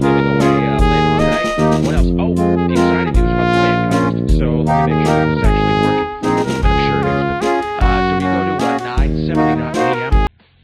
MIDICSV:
0, 0, Header, 1, 5, 480
1, 0, Start_track
1, 0, Key_signature, -4, "major"
1, 0, Tempo, 388853
1, 979, Time_signature, 3, 2, 24, 8
1, 8195, Key_signature, -5, "major"
1, 12677, End_track
2, 0, Start_track
2, 0, Title_t, "Trumpet"
2, 0, Program_c, 0, 56
2, 36, Note_on_c, 0, 70, 85
2, 510, Note_on_c, 0, 68, 80
2, 529, Note_off_c, 0, 70, 0
2, 983, Note_off_c, 0, 68, 0
2, 994, Note_on_c, 0, 68, 100
2, 1476, Note_on_c, 0, 75, 91
2, 1494, Note_off_c, 0, 68, 0
2, 2204, Note_off_c, 0, 75, 0
2, 3162, Note_on_c, 0, 68, 73
2, 3303, Note_off_c, 0, 68, 0
2, 3325, Note_on_c, 0, 72, 62
2, 3405, Note_on_c, 0, 70, 85
2, 3423, Note_off_c, 0, 72, 0
2, 3763, Note_off_c, 0, 70, 0
2, 3777, Note_on_c, 0, 68, 71
2, 3826, Note_off_c, 0, 68, 0
2, 3912, Note_on_c, 0, 65, 101
2, 5041, Note_off_c, 0, 65, 0
2, 6054, Note_on_c, 0, 68, 84
2, 6282, Note_on_c, 0, 70, 89
2, 6301, Note_off_c, 0, 68, 0
2, 6606, Note_off_c, 0, 70, 0
2, 6613, Note_on_c, 0, 70, 79
2, 6737, Note_on_c, 0, 68, 97
2, 6755, Note_off_c, 0, 70, 0
2, 7704, Note_off_c, 0, 68, 0
2, 7940, Note_on_c, 0, 70, 70
2, 8170, Note_off_c, 0, 70, 0
2, 8190, Note_on_c, 0, 68, 98
2, 8676, Note_on_c, 0, 65, 80
2, 8694, Note_off_c, 0, 68, 0
2, 9149, Note_on_c, 0, 68, 83
2, 9167, Note_off_c, 0, 65, 0
2, 9634, Note_off_c, 0, 68, 0
2, 9642, Note_on_c, 0, 66, 91
2, 10094, Note_off_c, 0, 66, 0
2, 10135, Note_on_c, 0, 66, 79
2, 10607, Note_on_c, 0, 68, 84
2, 10626, Note_off_c, 0, 66, 0
2, 10847, Note_off_c, 0, 68, 0
2, 10856, Note_on_c, 0, 66, 62
2, 11065, Note_off_c, 0, 66, 0
2, 11782, Note_on_c, 0, 63, 74
2, 12024, Note_on_c, 0, 72, 95
2, 12043, Note_off_c, 0, 63, 0
2, 12263, Note_on_c, 0, 70, 79
2, 12282, Note_off_c, 0, 72, 0
2, 12478, Note_off_c, 0, 70, 0
2, 12486, Note_on_c, 0, 68, 99
2, 12677, Note_off_c, 0, 68, 0
2, 12677, End_track
3, 0, Start_track
3, 0, Title_t, "Accordion"
3, 0, Program_c, 1, 21
3, 20, Note_on_c, 1, 61, 57
3, 29, Note_on_c, 1, 65, 55
3, 34, Note_on_c, 1, 68, 62
3, 240, Note_off_c, 1, 61, 0
3, 245, Note_off_c, 1, 65, 0
3, 247, Note_off_c, 1, 68, 0
3, 498, Note_on_c, 1, 61, 78
3, 501, Note_on_c, 1, 65, 62
3, 511, Note_on_c, 1, 68, 79
3, 719, Note_off_c, 1, 61, 0
3, 721, Note_off_c, 1, 65, 0
3, 726, Note_off_c, 1, 68, 0
3, 1464, Note_on_c, 1, 58, 60
3, 1465, Note_on_c, 1, 63, 51
3, 1471, Note_on_c, 1, 68, 65
3, 1684, Note_off_c, 1, 58, 0
3, 1685, Note_off_c, 1, 63, 0
3, 1688, Note_off_c, 1, 68, 0
3, 1945, Note_on_c, 1, 58, 62
3, 1949, Note_on_c, 1, 63, 60
3, 1959, Note_on_c, 1, 67, 75
3, 2170, Note_off_c, 1, 58, 0
3, 2172, Note_off_c, 1, 63, 0
3, 2177, Note_off_c, 1, 67, 0
3, 2920, Note_on_c, 1, 56, 69
3, 2928, Note_on_c, 1, 65, 67
3, 2932, Note_on_c, 1, 60, 60
3, 3141, Note_off_c, 1, 56, 0
3, 3145, Note_off_c, 1, 65, 0
3, 3147, Note_off_c, 1, 60, 0
3, 3405, Note_on_c, 1, 56, 71
3, 3406, Note_on_c, 1, 60, 66
3, 3412, Note_on_c, 1, 65, 76
3, 3622, Note_off_c, 1, 56, 0
3, 3623, Note_off_c, 1, 60, 0
3, 3625, Note_off_c, 1, 65, 0
3, 4350, Note_on_c, 1, 58, 63
3, 4359, Note_on_c, 1, 61, 54
3, 4364, Note_on_c, 1, 65, 64
3, 4570, Note_off_c, 1, 58, 0
3, 4574, Note_off_c, 1, 61, 0
3, 4577, Note_off_c, 1, 65, 0
3, 4810, Note_on_c, 1, 58, 73
3, 4824, Note_on_c, 1, 61, 84
3, 4826, Note_on_c, 1, 65, 91
3, 5039, Note_off_c, 1, 58, 0
3, 5046, Note_off_c, 1, 61, 0
3, 5047, Note_off_c, 1, 65, 0
3, 5755, Note_on_c, 1, 58, 77
3, 5764, Note_on_c, 1, 63, 65
3, 5770, Note_on_c, 1, 67, 90
3, 5985, Note_off_c, 1, 58, 0
3, 5989, Note_off_c, 1, 63, 0
3, 5992, Note_off_c, 1, 67, 0
3, 6231, Note_on_c, 1, 58, 68
3, 6239, Note_on_c, 1, 63, 65
3, 6239, Note_on_c, 1, 67, 80
3, 6460, Note_off_c, 1, 58, 0
3, 6464, Note_off_c, 1, 63, 0
3, 6464, Note_off_c, 1, 67, 0
3, 7184, Note_on_c, 1, 60, 64
3, 7195, Note_on_c, 1, 63, 50
3, 7197, Note_on_c, 1, 68, 53
3, 7420, Note_off_c, 1, 60, 0
3, 7426, Note_off_c, 1, 63, 0
3, 7426, Note_off_c, 1, 68, 0
3, 7680, Note_on_c, 1, 60, 77
3, 7685, Note_on_c, 1, 63, 74
3, 7692, Note_on_c, 1, 68, 87
3, 7919, Note_off_c, 1, 60, 0
3, 7922, Note_off_c, 1, 63, 0
3, 7925, Note_off_c, 1, 68, 0
3, 8676, Note_on_c, 1, 61, 52
3, 8676, Note_on_c, 1, 65, 45
3, 8682, Note_on_c, 1, 68, 62
3, 8900, Note_off_c, 1, 61, 0
3, 8900, Note_off_c, 1, 65, 0
3, 8903, Note_off_c, 1, 68, 0
3, 9153, Note_on_c, 1, 61, 67
3, 9154, Note_on_c, 1, 65, 60
3, 9164, Note_on_c, 1, 68, 72
3, 9381, Note_off_c, 1, 61, 0
3, 9382, Note_off_c, 1, 65, 0
3, 9387, Note_off_c, 1, 68, 0
3, 10128, Note_on_c, 1, 58, 60
3, 10137, Note_on_c, 1, 61, 50
3, 10148, Note_on_c, 1, 66, 60
3, 10350, Note_off_c, 1, 58, 0
3, 10354, Note_off_c, 1, 61, 0
3, 10359, Note_off_c, 1, 66, 0
3, 10605, Note_on_c, 1, 58, 75
3, 10606, Note_on_c, 1, 61, 62
3, 10621, Note_on_c, 1, 66, 75
3, 10822, Note_off_c, 1, 58, 0
3, 10823, Note_off_c, 1, 61, 0
3, 10830, Note_off_c, 1, 66, 0
3, 11543, Note_on_c, 1, 58, 79
3, 11546, Note_on_c, 1, 63, 68
3, 11556, Note_on_c, 1, 66, 89
3, 11766, Note_off_c, 1, 58, 0
3, 11767, Note_off_c, 1, 63, 0
3, 11772, Note_off_c, 1, 66, 0
3, 12032, Note_on_c, 1, 58, 73
3, 12035, Note_on_c, 1, 63, 58
3, 12045, Note_on_c, 1, 66, 66
3, 12250, Note_off_c, 1, 58, 0
3, 12251, Note_off_c, 1, 63, 0
3, 12256, Note_off_c, 1, 66, 0
3, 12677, End_track
4, 0, Start_track
4, 0, Title_t, "Tuba"
4, 0, Program_c, 2, 58
4, 0, Note_on_c, 2, 37, 103
4, 972, Note_on_c, 2, 39, 94
4, 991, Note_off_c, 2, 37, 0
4, 1603, Note_off_c, 2, 39, 0
4, 1944, Note_on_c, 2, 39, 99
4, 2429, Note_on_c, 2, 41, 87
4, 2447, Note_off_c, 2, 39, 0
4, 3883, Note_on_c, 2, 34, 85
4, 3901, Note_off_c, 2, 41, 0
4, 5296, Note_on_c, 2, 39, 100
4, 5314, Note_off_c, 2, 34, 0
4, 6714, Note_on_c, 2, 32, 92
4, 6733, Note_off_c, 2, 39, 0
4, 7351, Note_off_c, 2, 32, 0
4, 7699, Note_on_c, 2, 34, 73
4, 7928, Note_off_c, 2, 34, 0
4, 7950, Note_on_c, 2, 36, 68
4, 8168, Note_off_c, 2, 36, 0
4, 8187, Note_on_c, 2, 37, 84
4, 9134, Note_off_c, 2, 37, 0
4, 9647, Note_on_c, 2, 42, 70
4, 10576, Note_off_c, 2, 42, 0
4, 11075, Note_on_c, 2, 39, 84
4, 12004, Note_off_c, 2, 39, 0
4, 12493, Note_on_c, 2, 32, 69
4, 12677, Note_off_c, 2, 32, 0
4, 12677, End_track
5, 0, Start_track
5, 0, Title_t, "Drums"
5, 17, Note_on_c, 9, 42, 40
5, 141, Note_off_c, 9, 42, 0
5, 493, Note_on_c, 9, 38, 54
5, 493, Note_on_c, 9, 42, 48
5, 616, Note_off_c, 9, 38, 0
5, 616, Note_off_c, 9, 42, 0
5, 969, Note_on_c, 9, 42, 37
5, 972, Note_on_c, 9, 36, 62
5, 1093, Note_off_c, 9, 42, 0
5, 1096, Note_off_c, 9, 36, 0
5, 1457, Note_on_c, 9, 38, 43
5, 1581, Note_off_c, 9, 38, 0
5, 1617, Note_on_c, 9, 38, 46
5, 1740, Note_off_c, 9, 38, 0
5, 1779, Note_on_c, 9, 38, 57
5, 1903, Note_off_c, 9, 38, 0
5, 1942, Note_on_c, 9, 38, 42
5, 2066, Note_off_c, 9, 38, 0
5, 2109, Note_on_c, 9, 38, 47
5, 2233, Note_off_c, 9, 38, 0
5, 2269, Note_on_c, 9, 38, 61
5, 2393, Note_off_c, 9, 38, 0
5, 2431, Note_on_c, 9, 42, 40
5, 2432, Note_on_c, 9, 36, 62
5, 2554, Note_off_c, 9, 42, 0
5, 2555, Note_off_c, 9, 36, 0
5, 2917, Note_on_c, 9, 42, 46
5, 3041, Note_off_c, 9, 42, 0
5, 3399, Note_on_c, 9, 38, 59
5, 3399, Note_on_c, 9, 42, 41
5, 3523, Note_off_c, 9, 38, 0
5, 3523, Note_off_c, 9, 42, 0
5, 3880, Note_on_c, 9, 36, 75
5, 3881, Note_on_c, 9, 42, 43
5, 4003, Note_off_c, 9, 36, 0
5, 4005, Note_off_c, 9, 42, 0
5, 4360, Note_on_c, 9, 42, 40
5, 4483, Note_off_c, 9, 42, 0
5, 4828, Note_on_c, 9, 38, 55
5, 4828, Note_on_c, 9, 42, 44
5, 4952, Note_off_c, 9, 38, 0
5, 4952, Note_off_c, 9, 42, 0
5, 5290, Note_on_c, 9, 42, 40
5, 5296, Note_on_c, 9, 36, 63
5, 5414, Note_off_c, 9, 42, 0
5, 5420, Note_off_c, 9, 36, 0
5, 5759, Note_on_c, 9, 42, 36
5, 5883, Note_off_c, 9, 42, 0
5, 6231, Note_on_c, 9, 38, 54
5, 6231, Note_on_c, 9, 42, 44
5, 6354, Note_off_c, 9, 38, 0
5, 6354, Note_off_c, 9, 42, 0
5, 6713, Note_on_c, 9, 42, 42
5, 6716, Note_on_c, 9, 36, 68
5, 6837, Note_off_c, 9, 42, 0
5, 6839, Note_off_c, 9, 36, 0
5, 7197, Note_on_c, 9, 42, 40
5, 7320, Note_off_c, 9, 42, 0
5, 7685, Note_on_c, 9, 38, 41
5, 7808, Note_off_c, 9, 38, 0
5, 7855, Note_on_c, 9, 38, 41
5, 7978, Note_off_c, 9, 38, 0
5, 8011, Note_on_c, 9, 38, 67
5, 8134, Note_off_c, 9, 38, 0
5, 8179, Note_on_c, 9, 51, 33
5, 8185, Note_on_c, 9, 36, 56
5, 8303, Note_off_c, 9, 51, 0
5, 8308, Note_off_c, 9, 36, 0
5, 8674, Note_on_c, 9, 51, 36
5, 8797, Note_off_c, 9, 51, 0
5, 9153, Note_on_c, 9, 38, 50
5, 9153, Note_on_c, 9, 51, 36
5, 9276, Note_off_c, 9, 38, 0
5, 9276, Note_off_c, 9, 51, 0
5, 9410, Note_on_c, 9, 51, 41
5, 9533, Note_off_c, 9, 51, 0
5, 9640, Note_on_c, 9, 51, 39
5, 9645, Note_on_c, 9, 36, 65
5, 9764, Note_off_c, 9, 51, 0
5, 9769, Note_off_c, 9, 36, 0
5, 10121, Note_on_c, 9, 51, 44
5, 10245, Note_off_c, 9, 51, 0
5, 10607, Note_on_c, 9, 38, 55
5, 10607, Note_on_c, 9, 51, 46
5, 10730, Note_off_c, 9, 38, 0
5, 10730, Note_off_c, 9, 51, 0
5, 10842, Note_on_c, 9, 51, 48
5, 10966, Note_off_c, 9, 51, 0
5, 11075, Note_on_c, 9, 36, 58
5, 11080, Note_on_c, 9, 51, 40
5, 11198, Note_off_c, 9, 36, 0
5, 11203, Note_off_c, 9, 51, 0
5, 11537, Note_on_c, 9, 51, 38
5, 11661, Note_off_c, 9, 51, 0
5, 12020, Note_on_c, 9, 38, 57
5, 12020, Note_on_c, 9, 51, 38
5, 12144, Note_off_c, 9, 38, 0
5, 12144, Note_off_c, 9, 51, 0
5, 12258, Note_on_c, 9, 51, 37
5, 12382, Note_off_c, 9, 51, 0
5, 12494, Note_on_c, 9, 36, 76
5, 12495, Note_on_c, 9, 51, 37
5, 12618, Note_off_c, 9, 36, 0
5, 12619, Note_off_c, 9, 51, 0
5, 12677, End_track
0, 0, End_of_file